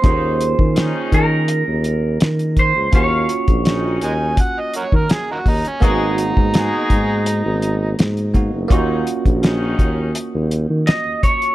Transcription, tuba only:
X:1
M:4/4
L:1/16
Q:1/4=83
K:Ebm
V:1 name="Tuba" clef=bass
E,,3 E,2 z E,3 E,,3 E,3 D,, | E,,2 z B,,,3 E,,2 z3 E, z E,, E,, z | A,,,3 A,,2 z A,,3 A,,,3 A,,3 G,,, | E,,2 z B,,,3 E,,2 z E,,2 E, z E,, z2 |]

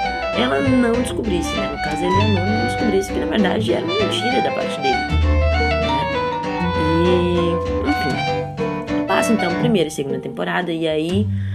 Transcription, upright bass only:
X:1
M:4/4
L:1/8
Q:"Swing" 1/4=197
K:G
V:1 name="Upright bass" clef=bass
C,,2 A,,,2 C,, z _E,,2 | D,,2 C,,2 G,,,2 A,,,2 | B,,,2 C,,2 D,,2 F,,2 | G,,2 A,,2 F,,2 E,,2 |
D,,2 C,,2 z2 A,,,2 | G,,,2 B,,,2 D,,2 B,,,2 | E,,2 D,,2 E,, z G,,2 | D,2 B,,2 A,,2 F,,2 |]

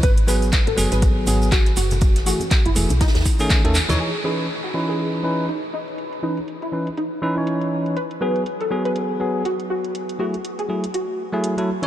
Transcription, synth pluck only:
X:1
M:4/4
L:1/16
Q:"Swing 16ths" 1/4=121
K:C#m
V:1 name="Synth pluck"
B z B2 z A z B z4 F z F2 | z2 F2 z E2 z D2 z6 | G z G2 z F z G z4 D z D2 | z2 D2 z E2 z D2 z6 |
B z B2 z A z B z4 F z F2 | z2 F2 z G2 z F2 z6 |]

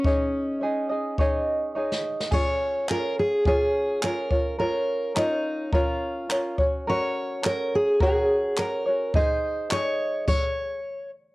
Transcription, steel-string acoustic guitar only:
X:1
M:4/4
L:1/8
Q:"Swing 16ths" 1/4=106
K:Db
V:1 name="Steel-string acoustic guitar"
D6 z2 | d2 B A A2 B2 | B2 E2 F3 z | d2 B A A2 B2 |
c2 d2 d3 z |]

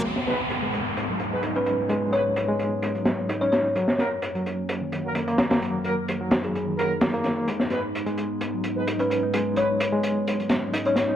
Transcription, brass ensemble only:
X:1
M:4/4
L:1/16
Q:"Swing 16ths" 1/4=129
K:G#m
V:1 name="Brass ensemble"
z2 [B,DGB] z8 [B,DGB] z4 | z2 [B,DGB] z12 z | z2 [A,CFA] z8 [A,CFA] z4 | z2 [A,CFA] z6 z [A,CFA] z4 z |
z2 [B,DGB] z8 [B,DGB] z4 | z2 [B,DGB] z12 z |]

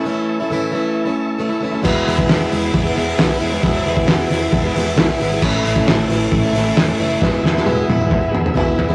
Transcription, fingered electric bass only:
X:1
M:4/4
L:1/8
Q:1/4=134
K:E
V:1 name="Fingered electric bass" clef=bass
z8 | E,,, E,,, E,,, E,,, E,,, E,,, B,,, E,,, | E,,, E,,, E,,, E,,, E,,, E,,, B,,, G,,, | A,,, A,,, A,,, A,,, A,,, A,,, E,,, F,,, |
E,,, E,,, E,,, E,,, E,,, E,,, B,,, E,,, |]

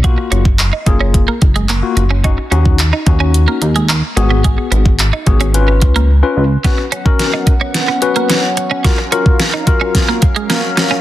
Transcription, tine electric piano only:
X:1
M:4/4
L:1/16
Q:1/4=109
K:F#
V:1 name="Tine electric piano"
[A,EF]3 z3 [A,EG]3 z4 [A,EF] z2 | [CDF] z [CDF]2 z2 [CDF]4 z4 [B,FG]2- | [B,FG]4 z2 [B,FG]2 [CEB]4 z [CEB] z2 | [CFB] z2 [CFA]3 z4 [CFB]3 z3 |
[EFA] z [EFA]2 z2 [EFA]4 z6 |]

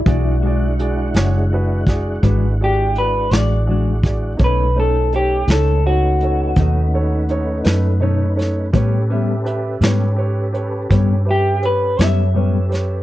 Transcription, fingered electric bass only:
X:1
M:12/8
L:1/8
Q:3/8=55
K:Bdor
V:1 name="Fingered electric bass" clef=bass
B,,,3 F,,,3 G,,,3 A,,,3 | B,,,3 C,,3 ^D,,3 F,,3 | A,,3 G,,3 =G,,3 F,,3 |]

